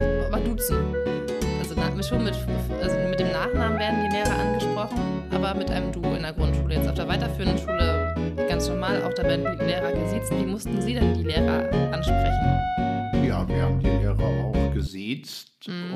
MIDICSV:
0, 0, Header, 1, 6, 480
1, 0, Start_track
1, 0, Key_signature, 3, "major"
1, 0, Tempo, 354820
1, 955, Time_signature, 4, 2, 24, 8
1, 14406, Key_signature, -5, "major"
1, 20116, End_track
2, 0, Start_track
2, 0, Title_t, "Clarinet"
2, 0, Program_c, 0, 71
2, 0, Note_on_c, 0, 73, 82
2, 428, Note_off_c, 0, 73, 0
2, 782, Note_on_c, 0, 71, 68
2, 950, Note_off_c, 0, 71, 0
2, 965, Note_on_c, 0, 69, 64
2, 1094, Note_off_c, 0, 69, 0
2, 1261, Note_on_c, 0, 71, 69
2, 1875, Note_off_c, 0, 71, 0
2, 2720, Note_on_c, 0, 75, 69
2, 3326, Note_off_c, 0, 75, 0
2, 3670, Note_on_c, 0, 73, 74
2, 4639, Note_on_c, 0, 71, 71
2, 4660, Note_off_c, 0, 73, 0
2, 4825, Note_on_c, 0, 76, 77
2, 4845, Note_off_c, 0, 71, 0
2, 5114, Note_on_c, 0, 80, 81
2, 5134, Note_off_c, 0, 76, 0
2, 6542, Note_off_c, 0, 80, 0
2, 10386, Note_on_c, 0, 76, 82
2, 11002, Note_off_c, 0, 76, 0
2, 11328, Note_on_c, 0, 73, 79
2, 11521, Note_on_c, 0, 74, 75
2, 11541, Note_off_c, 0, 73, 0
2, 12008, Note_on_c, 0, 71, 73
2, 12029, Note_off_c, 0, 74, 0
2, 12487, Note_off_c, 0, 71, 0
2, 12493, Note_on_c, 0, 73, 72
2, 12623, Note_off_c, 0, 73, 0
2, 12786, Note_on_c, 0, 76, 78
2, 12869, Note_off_c, 0, 76, 0
2, 12978, Note_on_c, 0, 73, 71
2, 13455, Note_on_c, 0, 72, 61
2, 13475, Note_off_c, 0, 73, 0
2, 14223, Note_off_c, 0, 72, 0
2, 15215, Note_on_c, 0, 70, 67
2, 15397, Note_on_c, 0, 73, 73
2, 15418, Note_off_c, 0, 70, 0
2, 15865, Note_on_c, 0, 75, 82
2, 15886, Note_off_c, 0, 73, 0
2, 16351, Note_on_c, 0, 77, 89
2, 16371, Note_off_c, 0, 75, 0
2, 16637, Note_on_c, 0, 78, 99
2, 16658, Note_off_c, 0, 77, 0
2, 18063, Note_off_c, 0, 78, 0
2, 20116, End_track
3, 0, Start_track
3, 0, Title_t, "Steel-string acoustic guitar"
3, 0, Program_c, 1, 25
3, 1734, Note_on_c, 1, 68, 73
3, 1908, Note_off_c, 1, 68, 0
3, 1914, Note_on_c, 1, 69, 91
3, 2210, Note_off_c, 1, 69, 0
3, 2215, Note_on_c, 1, 66, 72
3, 2522, Note_off_c, 1, 66, 0
3, 5557, Note_on_c, 1, 68, 68
3, 5751, Note_off_c, 1, 68, 0
3, 5751, Note_on_c, 1, 71, 79
3, 6222, Note_off_c, 1, 71, 0
3, 6227, Note_on_c, 1, 68, 67
3, 6635, Note_on_c, 1, 65, 43
3, 6650, Note_off_c, 1, 68, 0
3, 6706, Note_off_c, 1, 65, 0
3, 6712, Note_on_c, 1, 66, 61
3, 7621, Note_off_c, 1, 66, 0
3, 20116, End_track
4, 0, Start_track
4, 0, Title_t, "Steel-string acoustic guitar"
4, 0, Program_c, 2, 25
4, 0, Note_on_c, 2, 49, 51
4, 0, Note_on_c, 2, 52, 58
4, 0, Note_on_c, 2, 57, 55
4, 0, Note_on_c, 2, 61, 52
4, 6, Note_on_c, 2, 68, 59
4, 273, Note_off_c, 2, 49, 0
4, 273, Note_off_c, 2, 52, 0
4, 277, Note_off_c, 2, 57, 0
4, 279, Note_off_c, 2, 61, 0
4, 282, Note_off_c, 2, 68, 0
4, 466, Note_on_c, 2, 49, 69
4, 469, Note_on_c, 2, 52, 67
4, 474, Note_on_c, 2, 57, 71
4, 482, Note_on_c, 2, 61, 73
4, 482, Note_on_c, 2, 68, 82
4, 620, Note_off_c, 2, 49, 0
4, 621, Note_off_c, 2, 52, 0
4, 624, Note_off_c, 2, 57, 0
4, 628, Note_off_c, 2, 61, 0
4, 628, Note_off_c, 2, 68, 0
4, 951, Note_on_c, 2, 50, 52
4, 954, Note_on_c, 2, 57, 57
4, 954, Note_on_c, 2, 62, 56
4, 957, Note_on_c, 2, 54, 49
4, 965, Note_on_c, 2, 66, 57
4, 967, Note_on_c, 2, 71, 60
4, 1235, Note_off_c, 2, 50, 0
4, 1236, Note_off_c, 2, 57, 0
4, 1237, Note_off_c, 2, 62, 0
4, 1238, Note_off_c, 2, 54, 0
4, 1242, Note_off_c, 2, 66, 0
4, 1243, Note_off_c, 2, 71, 0
4, 1430, Note_on_c, 2, 54, 65
4, 1430, Note_on_c, 2, 57, 75
4, 1433, Note_on_c, 2, 50, 64
4, 1442, Note_on_c, 2, 62, 71
4, 1442, Note_on_c, 2, 66, 71
4, 1443, Note_on_c, 2, 71, 68
4, 1582, Note_off_c, 2, 54, 0
4, 1582, Note_off_c, 2, 57, 0
4, 1583, Note_off_c, 2, 50, 0
4, 1588, Note_off_c, 2, 62, 0
4, 1588, Note_off_c, 2, 66, 0
4, 1588, Note_off_c, 2, 71, 0
4, 1732, Note_on_c, 2, 71, 48
4, 1743, Note_on_c, 2, 66, 40
4, 1747, Note_on_c, 2, 62, 39
4, 1752, Note_on_c, 2, 57, 39
4, 1905, Note_off_c, 2, 57, 0
4, 1906, Note_off_c, 2, 62, 0
4, 1907, Note_off_c, 2, 66, 0
4, 1909, Note_on_c, 2, 50, 55
4, 1910, Note_off_c, 2, 71, 0
4, 1918, Note_on_c, 2, 54, 53
4, 1921, Note_on_c, 2, 57, 51
4, 1922, Note_on_c, 2, 62, 59
4, 1924, Note_on_c, 2, 66, 61
4, 1925, Note_on_c, 2, 71, 62
4, 2194, Note_off_c, 2, 50, 0
4, 2198, Note_off_c, 2, 54, 0
4, 2200, Note_off_c, 2, 57, 0
4, 2200, Note_off_c, 2, 62, 0
4, 2201, Note_off_c, 2, 66, 0
4, 2202, Note_off_c, 2, 71, 0
4, 2388, Note_on_c, 2, 50, 78
4, 2393, Note_on_c, 2, 54, 67
4, 2396, Note_on_c, 2, 57, 84
4, 2396, Note_on_c, 2, 66, 74
4, 2397, Note_on_c, 2, 62, 74
4, 2401, Note_on_c, 2, 71, 84
4, 2541, Note_off_c, 2, 50, 0
4, 2543, Note_off_c, 2, 54, 0
4, 2545, Note_off_c, 2, 57, 0
4, 2545, Note_off_c, 2, 62, 0
4, 2545, Note_off_c, 2, 66, 0
4, 2547, Note_off_c, 2, 71, 0
4, 2877, Note_on_c, 2, 47, 57
4, 2880, Note_on_c, 2, 54, 56
4, 2885, Note_on_c, 2, 57, 58
4, 2887, Note_on_c, 2, 66, 61
4, 2890, Note_on_c, 2, 63, 61
4, 3158, Note_off_c, 2, 47, 0
4, 3159, Note_off_c, 2, 54, 0
4, 3162, Note_off_c, 2, 57, 0
4, 3163, Note_off_c, 2, 66, 0
4, 3164, Note_off_c, 2, 63, 0
4, 3349, Note_on_c, 2, 47, 65
4, 3354, Note_on_c, 2, 54, 68
4, 3354, Note_on_c, 2, 57, 74
4, 3359, Note_on_c, 2, 63, 75
4, 3368, Note_on_c, 2, 66, 73
4, 3501, Note_off_c, 2, 47, 0
4, 3504, Note_off_c, 2, 54, 0
4, 3504, Note_off_c, 2, 57, 0
4, 3506, Note_off_c, 2, 63, 0
4, 3511, Note_off_c, 2, 66, 0
4, 3645, Note_on_c, 2, 66, 48
4, 3653, Note_on_c, 2, 63, 41
4, 3662, Note_on_c, 2, 57, 36
4, 3826, Note_off_c, 2, 66, 0
4, 3830, Note_off_c, 2, 63, 0
4, 3835, Note_off_c, 2, 57, 0
4, 3844, Note_on_c, 2, 47, 53
4, 3851, Note_on_c, 2, 54, 55
4, 3852, Note_on_c, 2, 57, 59
4, 3852, Note_on_c, 2, 63, 59
4, 3862, Note_on_c, 2, 66, 58
4, 4122, Note_off_c, 2, 47, 0
4, 4125, Note_off_c, 2, 54, 0
4, 4125, Note_off_c, 2, 57, 0
4, 4126, Note_off_c, 2, 63, 0
4, 4131, Note_off_c, 2, 66, 0
4, 4304, Note_on_c, 2, 47, 66
4, 4312, Note_on_c, 2, 54, 81
4, 4319, Note_on_c, 2, 63, 79
4, 4320, Note_on_c, 2, 57, 73
4, 4326, Note_on_c, 2, 66, 85
4, 4459, Note_off_c, 2, 47, 0
4, 4463, Note_off_c, 2, 54, 0
4, 4467, Note_off_c, 2, 57, 0
4, 4467, Note_off_c, 2, 63, 0
4, 4470, Note_off_c, 2, 66, 0
4, 4798, Note_on_c, 2, 52, 53
4, 4799, Note_on_c, 2, 59, 47
4, 4800, Note_on_c, 2, 62, 52
4, 4807, Note_on_c, 2, 68, 54
4, 5079, Note_off_c, 2, 52, 0
4, 5079, Note_off_c, 2, 59, 0
4, 5080, Note_off_c, 2, 62, 0
4, 5083, Note_off_c, 2, 68, 0
4, 5259, Note_on_c, 2, 52, 64
4, 5266, Note_on_c, 2, 59, 72
4, 5270, Note_on_c, 2, 62, 69
4, 5273, Note_on_c, 2, 68, 77
4, 5417, Note_off_c, 2, 52, 0
4, 5420, Note_off_c, 2, 59, 0
4, 5422, Note_off_c, 2, 62, 0
4, 5424, Note_off_c, 2, 68, 0
4, 5561, Note_on_c, 2, 68, 39
4, 5570, Note_on_c, 2, 62, 35
4, 5577, Note_on_c, 2, 59, 40
4, 5737, Note_off_c, 2, 59, 0
4, 5743, Note_off_c, 2, 62, 0
4, 5745, Note_off_c, 2, 68, 0
4, 5750, Note_on_c, 2, 52, 51
4, 5753, Note_on_c, 2, 59, 56
4, 5759, Note_on_c, 2, 62, 59
4, 5765, Note_on_c, 2, 68, 60
4, 6035, Note_off_c, 2, 52, 0
4, 6037, Note_off_c, 2, 59, 0
4, 6039, Note_off_c, 2, 62, 0
4, 6043, Note_off_c, 2, 68, 0
4, 6230, Note_on_c, 2, 52, 70
4, 6232, Note_on_c, 2, 59, 74
4, 6243, Note_on_c, 2, 62, 73
4, 6249, Note_on_c, 2, 68, 77
4, 6382, Note_off_c, 2, 52, 0
4, 6383, Note_off_c, 2, 59, 0
4, 6389, Note_off_c, 2, 62, 0
4, 6392, Note_off_c, 2, 68, 0
4, 6716, Note_on_c, 2, 50, 52
4, 6723, Note_on_c, 2, 54, 55
4, 6729, Note_on_c, 2, 61, 51
4, 6731, Note_on_c, 2, 57, 56
4, 6737, Note_on_c, 2, 66, 56
4, 6998, Note_off_c, 2, 50, 0
4, 7002, Note_off_c, 2, 54, 0
4, 7005, Note_off_c, 2, 61, 0
4, 7006, Note_off_c, 2, 57, 0
4, 7009, Note_off_c, 2, 66, 0
4, 7188, Note_on_c, 2, 50, 65
4, 7194, Note_on_c, 2, 54, 67
4, 7196, Note_on_c, 2, 57, 65
4, 7200, Note_on_c, 2, 61, 66
4, 7201, Note_on_c, 2, 66, 71
4, 7342, Note_off_c, 2, 50, 0
4, 7345, Note_off_c, 2, 54, 0
4, 7346, Note_off_c, 2, 57, 0
4, 7348, Note_off_c, 2, 61, 0
4, 7348, Note_off_c, 2, 66, 0
4, 7496, Note_on_c, 2, 66, 46
4, 7503, Note_on_c, 2, 61, 42
4, 7510, Note_on_c, 2, 57, 35
4, 7673, Note_off_c, 2, 66, 0
4, 7676, Note_off_c, 2, 61, 0
4, 7680, Note_off_c, 2, 57, 0
4, 7685, Note_on_c, 2, 50, 52
4, 7688, Note_on_c, 2, 54, 57
4, 7691, Note_on_c, 2, 61, 54
4, 7694, Note_on_c, 2, 57, 54
4, 7701, Note_on_c, 2, 66, 63
4, 7963, Note_off_c, 2, 50, 0
4, 7965, Note_off_c, 2, 54, 0
4, 7966, Note_off_c, 2, 61, 0
4, 7968, Note_off_c, 2, 57, 0
4, 7972, Note_off_c, 2, 66, 0
4, 8156, Note_on_c, 2, 54, 79
4, 8158, Note_on_c, 2, 50, 76
4, 8164, Note_on_c, 2, 57, 77
4, 8168, Note_on_c, 2, 61, 80
4, 8170, Note_on_c, 2, 66, 72
4, 8306, Note_off_c, 2, 54, 0
4, 8307, Note_off_c, 2, 50, 0
4, 8310, Note_off_c, 2, 57, 0
4, 8312, Note_off_c, 2, 61, 0
4, 8313, Note_off_c, 2, 66, 0
4, 8648, Note_on_c, 2, 49, 52
4, 8655, Note_on_c, 2, 52, 55
4, 8655, Note_on_c, 2, 57, 54
4, 8659, Note_on_c, 2, 66, 54
4, 8661, Note_on_c, 2, 61, 56
4, 8925, Note_off_c, 2, 49, 0
4, 8929, Note_off_c, 2, 52, 0
4, 8929, Note_off_c, 2, 57, 0
4, 8931, Note_off_c, 2, 66, 0
4, 8932, Note_off_c, 2, 61, 0
4, 9135, Note_on_c, 2, 49, 70
4, 9142, Note_on_c, 2, 52, 73
4, 9143, Note_on_c, 2, 61, 81
4, 9145, Note_on_c, 2, 57, 74
4, 9149, Note_on_c, 2, 66, 75
4, 9276, Note_off_c, 2, 49, 0
4, 9280, Note_off_c, 2, 52, 0
4, 9280, Note_off_c, 2, 61, 0
4, 9281, Note_off_c, 2, 57, 0
4, 9283, Note_off_c, 2, 66, 0
4, 9416, Note_on_c, 2, 66, 47
4, 9426, Note_on_c, 2, 61, 40
4, 9440, Note_on_c, 2, 57, 39
4, 9594, Note_off_c, 2, 57, 0
4, 9594, Note_off_c, 2, 66, 0
4, 9599, Note_off_c, 2, 61, 0
4, 9606, Note_on_c, 2, 49, 57
4, 9609, Note_on_c, 2, 52, 58
4, 9610, Note_on_c, 2, 57, 57
4, 9622, Note_on_c, 2, 61, 60
4, 9623, Note_on_c, 2, 66, 62
4, 9885, Note_off_c, 2, 49, 0
4, 9887, Note_off_c, 2, 52, 0
4, 9887, Note_off_c, 2, 57, 0
4, 9893, Note_off_c, 2, 61, 0
4, 9894, Note_off_c, 2, 66, 0
4, 10086, Note_on_c, 2, 49, 72
4, 10093, Note_on_c, 2, 52, 78
4, 10094, Note_on_c, 2, 61, 87
4, 10098, Note_on_c, 2, 57, 80
4, 10100, Note_on_c, 2, 66, 82
4, 10233, Note_off_c, 2, 49, 0
4, 10236, Note_off_c, 2, 52, 0
4, 10237, Note_off_c, 2, 61, 0
4, 10239, Note_off_c, 2, 57, 0
4, 10240, Note_off_c, 2, 66, 0
4, 10551, Note_on_c, 2, 52, 51
4, 10558, Note_on_c, 2, 59, 61
4, 10567, Note_on_c, 2, 62, 60
4, 10570, Note_on_c, 2, 68, 68
4, 10839, Note_off_c, 2, 52, 0
4, 10842, Note_off_c, 2, 59, 0
4, 10847, Note_off_c, 2, 62, 0
4, 10848, Note_off_c, 2, 68, 0
4, 11038, Note_on_c, 2, 59, 70
4, 11040, Note_on_c, 2, 52, 75
4, 11045, Note_on_c, 2, 62, 78
4, 11050, Note_on_c, 2, 68, 70
4, 11189, Note_off_c, 2, 59, 0
4, 11191, Note_off_c, 2, 52, 0
4, 11193, Note_off_c, 2, 62, 0
4, 11196, Note_off_c, 2, 68, 0
4, 11336, Note_on_c, 2, 68, 43
4, 11353, Note_on_c, 2, 62, 43
4, 11358, Note_on_c, 2, 59, 39
4, 11516, Note_off_c, 2, 59, 0
4, 11516, Note_off_c, 2, 62, 0
4, 11516, Note_off_c, 2, 68, 0
4, 11532, Note_on_c, 2, 52, 59
4, 11532, Note_on_c, 2, 59, 50
4, 11533, Note_on_c, 2, 62, 57
4, 11542, Note_on_c, 2, 68, 65
4, 11810, Note_off_c, 2, 52, 0
4, 11810, Note_off_c, 2, 59, 0
4, 11810, Note_off_c, 2, 62, 0
4, 11815, Note_off_c, 2, 68, 0
4, 12004, Note_on_c, 2, 52, 72
4, 12009, Note_on_c, 2, 59, 73
4, 12012, Note_on_c, 2, 62, 79
4, 12019, Note_on_c, 2, 68, 78
4, 12153, Note_off_c, 2, 52, 0
4, 12156, Note_off_c, 2, 59, 0
4, 12157, Note_off_c, 2, 62, 0
4, 12161, Note_off_c, 2, 68, 0
4, 12495, Note_on_c, 2, 52, 58
4, 12496, Note_on_c, 2, 49, 53
4, 12498, Note_on_c, 2, 57, 58
4, 12500, Note_on_c, 2, 61, 60
4, 12505, Note_on_c, 2, 68, 52
4, 12772, Note_off_c, 2, 49, 0
4, 12772, Note_off_c, 2, 52, 0
4, 12773, Note_off_c, 2, 57, 0
4, 12774, Note_off_c, 2, 61, 0
4, 12777, Note_off_c, 2, 68, 0
4, 12983, Note_on_c, 2, 49, 64
4, 12988, Note_on_c, 2, 52, 74
4, 12992, Note_on_c, 2, 61, 70
4, 12993, Note_on_c, 2, 57, 74
4, 12994, Note_on_c, 2, 68, 83
4, 13123, Note_off_c, 2, 49, 0
4, 13126, Note_off_c, 2, 52, 0
4, 13128, Note_off_c, 2, 57, 0
4, 13128, Note_off_c, 2, 61, 0
4, 13129, Note_off_c, 2, 68, 0
4, 13277, Note_on_c, 2, 68, 44
4, 13292, Note_on_c, 2, 61, 42
4, 13304, Note_on_c, 2, 57, 34
4, 13447, Note_off_c, 2, 68, 0
4, 13455, Note_off_c, 2, 61, 0
4, 13460, Note_on_c, 2, 51, 54
4, 13461, Note_off_c, 2, 57, 0
4, 13468, Note_on_c, 2, 54, 55
4, 13471, Note_on_c, 2, 60, 49
4, 13474, Note_on_c, 2, 63, 59
4, 13475, Note_on_c, 2, 68, 57
4, 13735, Note_off_c, 2, 51, 0
4, 13739, Note_off_c, 2, 54, 0
4, 13740, Note_off_c, 2, 60, 0
4, 13742, Note_off_c, 2, 63, 0
4, 13743, Note_off_c, 2, 68, 0
4, 13941, Note_on_c, 2, 51, 76
4, 13951, Note_on_c, 2, 54, 71
4, 13951, Note_on_c, 2, 60, 87
4, 13954, Note_on_c, 2, 63, 74
4, 13955, Note_on_c, 2, 68, 79
4, 14083, Note_off_c, 2, 51, 0
4, 14088, Note_off_c, 2, 54, 0
4, 14088, Note_off_c, 2, 60, 0
4, 14089, Note_off_c, 2, 63, 0
4, 14090, Note_off_c, 2, 68, 0
4, 14421, Note_on_c, 2, 53, 55
4, 14425, Note_on_c, 2, 49, 57
4, 14429, Note_on_c, 2, 58, 59
4, 14430, Note_on_c, 2, 68, 63
4, 14434, Note_on_c, 2, 65, 70
4, 14695, Note_off_c, 2, 53, 0
4, 14697, Note_off_c, 2, 49, 0
4, 14699, Note_off_c, 2, 58, 0
4, 14700, Note_off_c, 2, 68, 0
4, 14702, Note_off_c, 2, 65, 0
4, 14885, Note_on_c, 2, 49, 68
4, 14890, Note_on_c, 2, 53, 70
4, 14893, Note_on_c, 2, 58, 76
4, 14894, Note_on_c, 2, 65, 78
4, 14897, Note_on_c, 2, 68, 85
4, 15034, Note_off_c, 2, 49, 0
4, 15037, Note_off_c, 2, 53, 0
4, 15038, Note_off_c, 2, 58, 0
4, 15039, Note_off_c, 2, 65, 0
4, 15041, Note_off_c, 2, 68, 0
4, 15369, Note_on_c, 2, 49, 54
4, 15379, Note_on_c, 2, 53, 65
4, 15380, Note_on_c, 2, 58, 62
4, 15380, Note_on_c, 2, 68, 73
4, 15383, Note_on_c, 2, 65, 70
4, 15649, Note_off_c, 2, 49, 0
4, 15654, Note_off_c, 2, 53, 0
4, 15654, Note_off_c, 2, 58, 0
4, 15654, Note_off_c, 2, 68, 0
4, 15656, Note_off_c, 2, 65, 0
4, 15857, Note_on_c, 2, 49, 79
4, 15864, Note_on_c, 2, 58, 83
4, 15866, Note_on_c, 2, 65, 94
4, 15867, Note_on_c, 2, 53, 91
4, 15869, Note_on_c, 2, 68, 81
4, 16000, Note_off_c, 2, 49, 0
4, 16003, Note_off_c, 2, 58, 0
4, 16004, Note_off_c, 2, 65, 0
4, 16005, Note_off_c, 2, 53, 0
4, 16006, Note_off_c, 2, 68, 0
4, 16325, Note_on_c, 2, 49, 59
4, 16329, Note_on_c, 2, 58, 61
4, 16331, Note_on_c, 2, 53, 63
4, 16332, Note_on_c, 2, 66, 63
4, 16333, Note_on_c, 2, 61, 62
4, 16606, Note_off_c, 2, 49, 0
4, 16608, Note_off_c, 2, 58, 0
4, 16609, Note_off_c, 2, 53, 0
4, 16609, Note_off_c, 2, 66, 0
4, 16610, Note_off_c, 2, 61, 0
4, 16812, Note_on_c, 2, 49, 75
4, 16817, Note_on_c, 2, 53, 76
4, 16820, Note_on_c, 2, 58, 77
4, 16821, Note_on_c, 2, 61, 87
4, 16830, Note_on_c, 2, 66, 82
4, 16956, Note_off_c, 2, 49, 0
4, 16959, Note_off_c, 2, 53, 0
4, 16960, Note_off_c, 2, 58, 0
4, 16961, Note_off_c, 2, 61, 0
4, 16965, Note_off_c, 2, 66, 0
4, 17278, Note_on_c, 2, 53, 66
4, 17279, Note_on_c, 2, 49, 64
4, 17281, Note_on_c, 2, 58, 61
4, 17288, Note_on_c, 2, 61, 68
4, 17288, Note_on_c, 2, 66, 70
4, 17561, Note_off_c, 2, 53, 0
4, 17562, Note_off_c, 2, 49, 0
4, 17562, Note_off_c, 2, 58, 0
4, 17566, Note_off_c, 2, 61, 0
4, 17566, Note_off_c, 2, 66, 0
4, 17764, Note_on_c, 2, 49, 81
4, 17767, Note_on_c, 2, 53, 87
4, 17772, Note_on_c, 2, 61, 94
4, 17774, Note_on_c, 2, 58, 98
4, 17782, Note_on_c, 2, 66, 93
4, 17911, Note_off_c, 2, 49, 0
4, 17912, Note_off_c, 2, 53, 0
4, 17915, Note_off_c, 2, 61, 0
4, 17916, Note_off_c, 2, 58, 0
4, 17920, Note_off_c, 2, 66, 0
4, 18249, Note_on_c, 2, 53, 60
4, 18254, Note_on_c, 2, 56, 58
4, 18254, Note_on_c, 2, 61, 60
4, 18260, Note_on_c, 2, 65, 61
4, 18260, Note_on_c, 2, 70, 67
4, 18525, Note_off_c, 2, 53, 0
4, 18527, Note_off_c, 2, 61, 0
4, 18528, Note_off_c, 2, 56, 0
4, 18530, Note_off_c, 2, 65, 0
4, 18531, Note_off_c, 2, 70, 0
4, 18717, Note_on_c, 2, 53, 79
4, 18725, Note_on_c, 2, 56, 72
4, 18728, Note_on_c, 2, 61, 85
4, 18733, Note_on_c, 2, 65, 79
4, 18733, Note_on_c, 2, 70, 88
4, 18866, Note_off_c, 2, 53, 0
4, 18870, Note_off_c, 2, 56, 0
4, 18871, Note_off_c, 2, 61, 0
4, 18874, Note_off_c, 2, 65, 0
4, 18874, Note_off_c, 2, 70, 0
4, 19187, Note_on_c, 2, 53, 59
4, 19195, Note_on_c, 2, 61, 67
4, 19198, Note_on_c, 2, 56, 64
4, 19205, Note_on_c, 2, 65, 69
4, 19206, Note_on_c, 2, 70, 69
4, 19472, Note_off_c, 2, 53, 0
4, 19476, Note_off_c, 2, 61, 0
4, 19478, Note_off_c, 2, 56, 0
4, 19481, Note_off_c, 2, 65, 0
4, 19482, Note_off_c, 2, 70, 0
4, 19660, Note_on_c, 2, 53, 87
4, 19665, Note_on_c, 2, 56, 85
4, 19676, Note_on_c, 2, 61, 83
4, 19678, Note_on_c, 2, 65, 86
4, 19679, Note_on_c, 2, 70, 93
4, 19816, Note_off_c, 2, 53, 0
4, 19818, Note_off_c, 2, 56, 0
4, 19824, Note_off_c, 2, 61, 0
4, 19825, Note_off_c, 2, 65, 0
4, 19825, Note_off_c, 2, 70, 0
4, 20116, End_track
5, 0, Start_track
5, 0, Title_t, "Upright bass"
5, 0, Program_c, 3, 32
5, 0, Note_on_c, 3, 28, 64
5, 761, Note_off_c, 3, 28, 0
5, 953, Note_on_c, 3, 38, 77
5, 1722, Note_off_c, 3, 38, 0
5, 1909, Note_on_c, 3, 38, 65
5, 2320, Note_off_c, 3, 38, 0
5, 2388, Note_on_c, 3, 37, 66
5, 2799, Note_off_c, 3, 37, 0
5, 2878, Note_on_c, 3, 35, 75
5, 3645, Note_off_c, 3, 35, 0
5, 3829, Note_on_c, 3, 30, 70
5, 4600, Note_off_c, 3, 30, 0
5, 4780, Note_on_c, 3, 40, 71
5, 5555, Note_off_c, 3, 40, 0
5, 5742, Note_on_c, 3, 35, 62
5, 6516, Note_off_c, 3, 35, 0
5, 6706, Note_on_c, 3, 38, 67
5, 7479, Note_off_c, 3, 38, 0
5, 7665, Note_on_c, 3, 33, 63
5, 8439, Note_off_c, 3, 33, 0
5, 8624, Note_on_c, 3, 37, 79
5, 9399, Note_off_c, 3, 37, 0
5, 9595, Note_on_c, 3, 37, 64
5, 10006, Note_off_c, 3, 37, 0
5, 10078, Note_on_c, 3, 38, 72
5, 10488, Note_off_c, 3, 38, 0
5, 10551, Note_on_c, 3, 40, 78
5, 11325, Note_off_c, 3, 40, 0
5, 11509, Note_on_c, 3, 35, 66
5, 12284, Note_off_c, 3, 35, 0
5, 12477, Note_on_c, 3, 33, 75
5, 13249, Note_off_c, 3, 33, 0
5, 13441, Note_on_c, 3, 32, 73
5, 14211, Note_off_c, 3, 32, 0
5, 14409, Note_on_c, 3, 37, 73
5, 14873, Note_off_c, 3, 37, 0
5, 14891, Note_on_c, 3, 41, 79
5, 15353, Note_off_c, 3, 41, 0
5, 15372, Note_on_c, 3, 39, 82
5, 15833, Note_off_c, 3, 39, 0
5, 15845, Note_on_c, 3, 37, 83
5, 16310, Note_off_c, 3, 37, 0
5, 16319, Note_on_c, 3, 30, 79
5, 16786, Note_off_c, 3, 30, 0
5, 16797, Note_on_c, 3, 29, 83
5, 17071, Note_off_c, 3, 29, 0
5, 17286, Note_on_c, 3, 32, 79
5, 17748, Note_off_c, 3, 32, 0
5, 17762, Note_on_c, 3, 30, 86
5, 18225, Note_off_c, 3, 30, 0
5, 18234, Note_on_c, 3, 29, 80
5, 18701, Note_off_c, 3, 29, 0
5, 18722, Note_on_c, 3, 32, 89
5, 19184, Note_off_c, 3, 32, 0
5, 19193, Note_on_c, 3, 36, 81
5, 19658, Note_off_c, 3, 36, 0
5, 19673, Note_on_c, 3, 37, 83
5, 20116, Note_off_c, 3, 37, 0
5, 20116, End_track
6, 0, Start_track
6, 0, Title_t, "Muted upright bass strokes"
6, 17102, Note_on_c, 9, 29, 37
6, 17237, Note_off_c, 9, 29, 0
6, 20116, End_track
0, 0, End_of_file